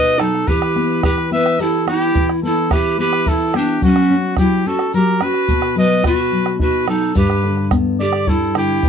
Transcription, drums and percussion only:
0.20 bombo rim
0.35 bombo rim
0.48 bombo rim, bombo low, shaker
0.62 bombo rim, shaker
0.76 bombo rim
1.03 bombo rim, bombo low, shaker
1.18 bombo rim
1.31 bombo rim, shaker
1.45 bombo rim, shaker
1.60 shaker
1.73 shaker
1.88 bombo rim
2.02 shaker
2.14 bombo low, shaker
2.29 bombo rim
2.43 shaker
2.70 bombo rim, bombo low, shaker
2.99 shaker
3.12 bombo rim, shaker
3.26 bombo low, shaker
3.54 bombo rim
3.68 bombo rim
3.82 bombo low, shaker
3.96 bombo rim
4.10 shaker
4.37 bombo rim, bombo low, shaker
4.65 shaker
4.79 bombo rim, shaker
4.93 shaker
5.21 bombo rim
5.34 bombo rim
5.48 bombo low, shaker
5.62 bombo rim
5.77 shaker
6.04 bombo rim, bombo low, shaker
6.32 shaker
6.46 bombo rim, shaker
6.60 bombo low
6.88 bombo rim
7.02 bombo rim
7.15 bombo rim, bombo low, shaker
7.30 bombo rim
7.44 bombo rim, shaker
7.57 bombo rim, shaker
7.71 bombo rim, bombo low, shaker
8.00 shaker
8.13 bombo rim
8.27 bombo rim, bombo low
8.55 bombo rim
8.69 shaker
8.83 bombo low, shaker

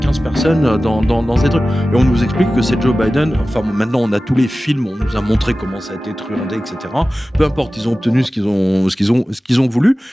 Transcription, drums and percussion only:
0.04 kick, closed hi-hat
0.35 snare, clap, closed hi-hat
0.70 closed hi-hat
1.03 kick, closed hi-hat
1.36 kick, closed hi-hat
1.69 closed hi-hat
2.01 kick, closed hi-hat
2.34 snare, clap
2.69 snare
2.85 snare
3.02 snare
3.34 kick, closed hi-hat
3.68 closed hi-hat
4.01 closed hi-hat
4.35 snare, closed hi-hat
4.68 closed hi-hat
5.01 kick, closed hi-hat
5.35 kick, closed hi-hat
5.69 closed hi-hat
6.01 closed hi-hat
6.35 snare, closed hi-hat
6.68 snare, closed hi-hat
7.01 kick, closed hi-hat
7.35 kick, closed hi-hat
7.68 closed hi-hat
8.01 closed hi-hat

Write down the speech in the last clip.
15 personnes dans, ces trucs. Et on nous explique que c'est Joe Biden. Enfin, maintenant, on a tous les films, on nous a montré comment ça a été truandé, etc. Peu importe, ils ont obtenu ce qu'ils ont, ce ont, ce ont voulu.